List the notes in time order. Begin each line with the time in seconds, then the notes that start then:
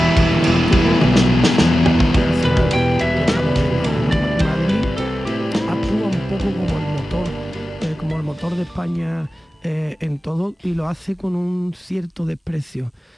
Already playing: E2 B2 E3 G3 B3 E4 E5
0.17 E1, kick, crash
0.44 E1, crash
0.72 E1 E2 B2 E3 G3 B3 E4, kick, crash
0.76 E3
1.01 B1, high tom
1.16 snare
1.44 snare
1.57 E2 E3 G3 B3 E4, snare
1.86 E3 G3 B3 E4, floor tom
2.00 kick
2.14 E1 E2 B2 E3 G3 B3 E4 G4, kick, ride
2.42 E1 E3 G3 B3 G4 B4, ride
2.57 G3 B3 G4, kick
2.61 E3
2.71 E1 E2 B2 E3 G3 G5, ride
2.75 B3 G4
2.99 E1 E3 G3 B3 E4 G4 E5, ride
3.14 E3 G3 B3 G4
3.27 E1 E3 G3 B3 G4 B4, snare, ride
3.43 E3 G3 B3 G4
3.56 E1, kick, snare, ride
3.70 E3 G3 B3 G4
3.84 D2 E2 B2 E3 G3 B3 G4, ride
3.91 A4
4.11 E3 G3 B3 D5, kick, ride
4.16 G4
4.27 E3 G3 B3 G4
4.39 C2 C3 E3 G3 C4 E4 C5, kick, ride
4.43 G4
4.69 G1 E3 G3 C4 G4 B4, ride
4.83 G3 C4 G4, kick
4.97 C2 C3 E3 G3 C4 G4 A4, ride
5.25 A2 C3 E3 G3 C4 E4 G4, ride
5.29 G4
5.40 G3 C4 G4
5.53 A2 E3 G3 C4 E4, snare, ride
5.57 G4
5.68 G3 C4 G4
5.83 kick, snare, ride
5.97 G3 C4 G4
6.11 C2 C3 E3 G3 C4 G4, ride
6.38 G2 E3 G3 C4 G4, kick, ride
6.54 G3 C4 G4
6.68 G1 G2 D3 G3 A#3 D4 G4, kick, ride
6.97 G1 G3 A#3 D4 G4, ride
7.11 G3 A#3 D4 G4, kick
7.25 G1 G2 D3 G3 A#3 D4 G4, ride
7.53 G1 G2 D3 G3 A#3 D4 G4, ride
7.67 G3 A#3 D4 G4
7.81 G3 A#3 D4 G4, snare, ride
7.97 G3 A#3 D4 G4
8.10 G1 E5, kick, ride
8.25 G3 A#3 D4 G4
8.38 G1 G2 D3 G3 A#3 D4 G4 D5, ride
8.67 G3 A#3 D4 G4 D6, kick, ride
8.81 G3 A#3 D4 G4
8.95 A1 A2 E3 A3 C#4 E4 A4, kick, ride
8.99 C#6
9.24 E1 E3 A3 C#4 A4 B5, ride
9.38 A3 C#4 A4, kick
9.52 A1 A2 E3 A3 C#4 A4, ride
9.71 A5
9.80 G2 A2 E3 A3 C#4 E4 A4, ride
9.86 A5
9.94 A3 C#4 A4
10.08 G2 E3 A3 C#4 A4, snare, ride
10.14 G5
10.23 A3 C#4 A4
10.38 E5, kick, ride
10.52 A3 C#4 A4
10.67 A1 A2 E3 A3 C#4 A4 C#5, snare
10.94 E2 E3 A3 C#4 A4, mid tom
11.08 A3 C#4 A4, floor tom